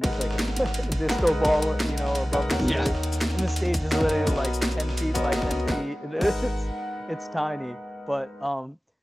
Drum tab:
CC |----------------|----------------|----------------|----------------|
RD |x-x-x-x-xxx-x-x-|x-x-xxx-x-xxx-xx|x-x-x-x-xxx-x-x-|x-x-xxx-x-xxx-xx|
HH |x-x-x-x-x-x-x-x-|x-x-x-x-x-x-x-x-|x-x-x-x-x-x-x-x-|x-x-x-x-x-x-x-x-|
SH |----------------|----------------|x--xxx--x-x-x---|x--xxx--x-x-x---|
SD |-o-ooooo-o--oo--|-o--oo-o----ooo-|-o-ooooo-o--oo--|-o--oo-o----ooo-|
BD |o---------o--o--|o---------o--o--|o---------o--o--|o---------o--o--|

CC |------x---------|----------------|
RD |----------------|----------------|
HH |----------------|----------------|
SH |----------------|----------------|
SD |o---------------|----------------|
BD |o-----o---------|----------------|